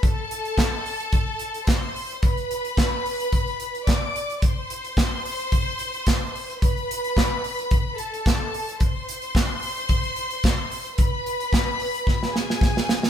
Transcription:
<<
  \new Staff \with { instrumentName = "String section" } { \time 4/4 \key a \minor \tempo 4 = 110 <a' a''>2. <c'' c'''>4 | <b' b''>2. <d'' d'''>4 | <c'' c'''>1 | <b' b''>2~ <b' b''>8 <a' a''>4. |
<c'' c'''>1 | <b' b''>2~ <b' b''>8 <gis' gis''>4. | }
  \new DrumStaff \with { instrumentName = "Drums" } \drummode { \time 4/4 <hh bd>8 hh16 hh16 <hc hh bd sn>8 hho16 hh16 <hh bd>8 hh16 hh16 <hc hh bd sn>8 hho16 hh16 | <hh bd>16 hh16 hh16 hh16 <hc hh bd sn>8 hho16 hh16 <hh bd>16 hh16 hh16 hh16 <hc hh bd sn>8 hh16 hh16 | <hh bd>8 hh16 hh16 <hc hh bd sn>8 hho16 hh16 <hh bd>8 hh16 hh16 <hc hh bd sn>8 hho16 hh16 | <hh bd>16 hh16 hh16 hh16 <hc hh bd sn>8 hho16 hh16 <hh bd>8 hh16 hh16 <hc hh bd sn>8 hho16 hh16 |
<hh bd>8 hh16 hh16 <hc hh bd sn>8 hho16 hh16 <hh bd>16 hh16 hh16 hh16 <hc hh bd sn>8 hho16 hh16 | <hh bd>8 hh16 hh16 <hc hh bd sn>8 hho16 hh16 <bd sn>16 sn16 sn16 sn16 <bd sn>16 sn16 sn16 sn16 | }
>>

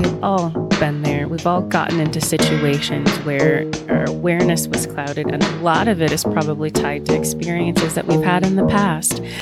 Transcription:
<<
  \new Staff \with { instrumentName = "Double bass" } { \clef bass \time 7/8 \key f \phrygian \tempo 4 = 89 aes,,8. aes,,8 r16 f,,8. aes,8. bes,,8 | ees,8. bes,,8 r16 ees8. ees,8 r16 ees,16 r16 | aes,,8. aes,,8 r16 f,,8. aes,8. d,8 | ees,8. bes,,8 r16 ees8. ees,8 r16 bes,,16 r16 | }
  \new DrumStaff \with { instrumentName = "Drums" } \drummode { \time 7/8 <hh bd>8 hh8 <hh sn>8 hh8 hh8 <hh sn>16 sn16 bd16 bd16 | <cymc hh bd>8 hh8 <hh sn>8 hh8 <hh bd>8 hh8 <hh bd>8 | <hh bd>8 hh8 <hh sn>8 <hh sn>8 <hh bd sn>8 hh8 <hh bd sn>8 | <hh bd>8 hh8 <hh sn>8 hh8 <hh bd>8 hh8 <hh bd>8 | }
>>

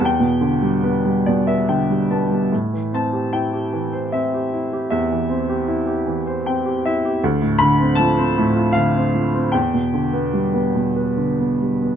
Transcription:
<<
  \new Staff \with { instrumentName = "Grand piano" } { \time 3/4 \key a \minor \tempo 4 = 76 << { g''2 r4 | r8 a''8 g''4 e''4 | e''2~ e''8 r8 | r8 b''8 a''4 f''4 |
g''2~ g''8 r8 | } \\ { r4. d''16 e''16 g''8 a''8 | r2. | r2 g''8 e''8 | r2. |
r2. | } >> }
  \new Staff \with { instrumentName = "Grand piano" } { \time 3/4 \key a \minor e,16 b,16 d16 g16 b16 g16 b,16 b'16 d16 g16 b16 g16 | a,16 e16 c'16 g'16 e'16 g'16 e16 c''16 c'16 g'16 e'16 g'16 | e,16 e16 c'16 g'16 e'16 g'16 e16 c''16 c'16 g'16 e'16 g'16 | d,16 a,16 d16 c'16 f16 c'16 a,16 f'16 d16 c'16 f16 c'16 |
e,16 b,16 d16 b16 g16 b16 b,16 b'16 d16 b16 g16 b16 | }
>>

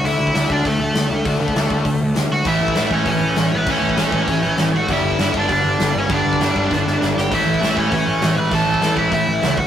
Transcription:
<<
  \new Staff \with { instrumentName = "Lead electric guitar" } { \time 4/4 \key a \mixolydian \tempo 4 = 198 <e' e''>4. <d' d''>8 <a a'>2~ | <a a'>2. r8 <fis' fis''>8 | <e' e''>4. <cis' cis''>8 <cis' cis''>4. <b b'>8 | <cis' cis''>2.~ <cis' cis''>8 <fis' fis''>8 |
<e' e''>4. <d' d''>8 <d' d''>4. <cis' cis''>8 | <d' d''>2.~ <d' d''>8 <g' g''>8 | <e' e''>4. <cis' cis''>8 <cis' cis''>4. <b' b''>8 | <a' a''>4. <e' e''>8 <e' e''>4. <fis' fis''>8 | }
  \new Staff \with { instrumentName = "Distorted electric guitar" } { \clef bass \time 4/4 \key a \mixolydian r1 | r1 | <a, e a>4 <a, e a>4 <a, e a>4 <a, e a>4 | <a, e a>4 <a, e a>4 <a, e a>4 <a, e a>4 |
<g, d g>4 <g, d g>4 <g, d g>4 <g, d g>4 | <g, d g>4 <g, d g>4 <g, d g>4 <g, d g>4 | <a, e a>4 <a, e a>4 <a, e a>4 <a, e a>4 | <a, e a>4 <a, e a>4 <a, e a>4 <a, e a>8 r8 | }
  \new Staff \with { instrumentName = "Distorted electric guitar" } { \clef bass \time 4/4 \key a \mixolydian <d a d'>4 <d a d'>4 <d a>8 r8 <d a>8 r8 | <d a d'>4 <d a d'>4 <d a>8 r8 <d a>8 r8 | <a, e a>4 <a, e a>4 <a, e>8 r8 <a, e>8 r8 | <a, e a>4 <a, e a>4 <a, e>8 r8 <a, e>8 r8 |
<g, d g>4 <g, d g>4 <g, d>8 r8 <g, d>8 r8 | <g, d g>4 <g, d g>4 <g, d>8 r8 <g, d>8 r8 | <a, e a>4 <a, e a>4 <a, e>8 r8 <a, e>8 r8 | <a, e a>4 <a, e a>4 <a, e>8 r8 <a, e>8 r8 | }
  \new Staff \with { instrumentName = "Distorted electric guitar" } { \clef bass \time 4/4 \key a \mixolydian r1 | r1 | <a, e a>4 <a, e a>4 <a, e>8 r8 <a, e>8 r8 | <a, e a>4 <a, e a>4 <a, e>8 r8 <a, e>8 r8 |
<g, d g>4 <g, d g>4 <g, d>8 r8 <g, d>8 r8 | <g, d g>4 <g, d g>4 <g, d>8 r8 <g, d>8 r8 | <a, e a>4 <a, e a>4 <a, e>8 r8 <a, e>8 r8 | <a, e a>4 <a, e a>4 <a, e>8 r8 <a, e>8 r8 | }
  \new Staff \with { instrumentName = "Picked electric bass" } { \clef bass \time 4/4 \key a \mixolydian d,8 d,8 d,8 d,8 d,8 d,8 d,8 d,8 | d,8 d,8 d,8 d,8 d,8 d,8 d,8 d,8 | a,,8 a,,8 a,,8 a,,8 a,,8 a,,8 a,,8 a,,8 | a,,8 a,,8 a,,8 a,,8 a,,8 a,,8 a,,8 a,,8 |
g,,8 g,,8 g,,8 g,,8 g,,8 g,,8 g,,8 g,,8 | g,,8 g,,8 g,,8 g,,8 g,,8 g,,8 g,,8 g,,8 | a,,8 a,,8 a,,8 a,,8 a,,8 a,,8 a,,8 a,,8 | a,,8 a,,8 a,,8 a,,8 a,,8 a,,8 cis,8 d,8 | }
  \new DrumStaff \with { instrumentName = "Drums" } \drummode { \time 4/4 hho8. bd16 <hho sn>8 bd8 <hho bd>4 <hho sn>4 | <hho bd>8. bd16 <hho sn>8 bd8 <hho bd>4 <hho sn>4 | <hho bd>8. bd16 <hho sn>8 bd8 <hho bd>4 <hho sn>4 | <hho bd>8. bd16 <hho sn>8 bd8 <hho bd>4 <hho sn>4 |
<hho bd>8. bd16 <hho sn>8 bd8 <hho bd>4 <hho sn>4 | <hho bd>8. bd16 <hho sn>8 bd8 <bd sn>8 sn8 sn8 sn8 | <hho bd>8. bd16 <hho sn>8 bd8 <hho bd>4 <hho sn>4 | <hho bd>8. bd16 <hho sn>8 bd8 <hho bd>4 <hho sn>8 bd8 | }
>>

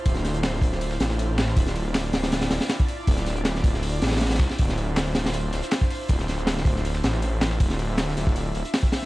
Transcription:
<<
  \new Staff \with { instrumentName = "Analog synth pad" } { \time 4/4 \key d \minor \tempo 4 = 159 << { c''1 | d''1~ | d''1 | c''1~ |
c''1 | e''1 | } \\ { <d' e' f'>1~ | <d' e' f'>1~ | <d' e' f'>1~ | <d' e' f'>1~ |
<d' e' f'>1~ | <d' e' f'>1 | } >> }
  \new Staff \with { instrumentName = "Detuned saw bass" } { \clef bass \time 4/4 \key d \minor d,,4. d,,4 a,,4. | d,,4. d,,4 d,,8 r4 | d,,4. d,,4 a,,4 c,8 | d,,4. d,,4 d,,8 r4 |
d,,4. d,,4 a,,4. | d,,4. d,,4 d,,8 r4 | }
  \new DrumStaff \with { instrumentName = "Drums" } \drummode { \time 4/4 <hh hho bd>16 <hh sn>16 <hh hho sn>16 hh16 <hh hho sn>16 sn16 <hh hho bd>16 sn16 <hh hho>16 sn16 <hh hho sn>16 sn16 <hh hho>8 <hh hho sn>16 sn16 | <hh hho bd>16 <hh sn>16 <hh hho>8 <hh hho sn>16 sn16 <hh hho sn>16 <hho sn>16 <hh hho sn>16 <hho sn>16 <hh hho sn>16 <hho sn>16 <hh hho sn>16 <hh bd>16 <hh hho>8 | <hh hho bd>16 <hh sn>16 <hh hho sn>16 hh16 <hh hho sn>16 sn16 <hh hho bd>16 sn16 <hh hho>8 <hh hho sn>32 <hho sn>32 <hho sn>32 <hho sn>32 <hh hho sn>32 <hho sn>32 <hho sn>32 <hho sn>32 <hh hho bd sn>16 sn16 | <hh hho bd>16 <hh sn>16 <hh hho>8 <hh hho sn>16 sn16 <hh hho sn>16 <hho sn>16 <hh hho>8 <hh hho sn>16 <hh sn>16 <hh hho sn>16 <hh bd>16 <hh hho>8 |
<hh hho bd>16 <hh sn>16 <hh hho sn>16 hh16 <hh hho sn>16 sn16 <hh hho bd>16 sn16 <hh hho>16 sn16 <hh hho sn>16 sn16 <hh hho>8 <hh hho sn>16 sn16 | <hh hho bd>16 <hh sn>16 <hh hho>8 <hh hho sn>16 sn16 <hh hho sn>16 <bd sn>16 <hh hho>8 <hh hho>16 hh16 <hh hho sn>16 bd16 <hh hho sn>16 sn16 | }
>>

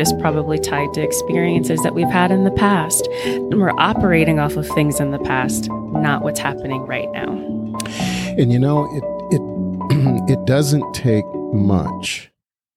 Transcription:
<<
  \new Staff \with { instrumentName = "Felt piano" } { \time 4/4 \key b \phrygian \tempo 4 = 60 << { r8. b''8 r2 r8. | r8. c'''8 r2 r8. | r8. b''8 r2 r8. | } \\ { g''16 b'16 g'8 b'16 g'16 b,16 b''16 g''16 b'16 g'16 b''16 b'16 g'16 b,16 b''16 | fis''16 d''16 fis'8 d''16 fis'16 a,16 c'''16 fis''16 d''16 fis'16 c'''16 d''16 fis'16 a,16 c'''16 | fis''16 d''16 fis'8 d''16 fis'16 fis,16 b''16 fis''16 d''16 fis'16 b''16 d''16 fis'16 fis,16 b''16 | } >> }
  \new Staff \with { instrumentName = "Felt piano" } { \clef bass \time 4/4 \key b \phrygian e,4~ e,16 b8 r16 b,8 r8. b8 r16 | d,4~ d,16 d'8 r16 a,8 r8. d'8 r16 | b,,4~ b,,16 d'8 r16 fis,8 r8. d'8 r16 | }
>>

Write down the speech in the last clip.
is probably tied to experiences that we've had in the past. And we're operating off of things in the past, not what's happening right now. and you know it it it doesn't take much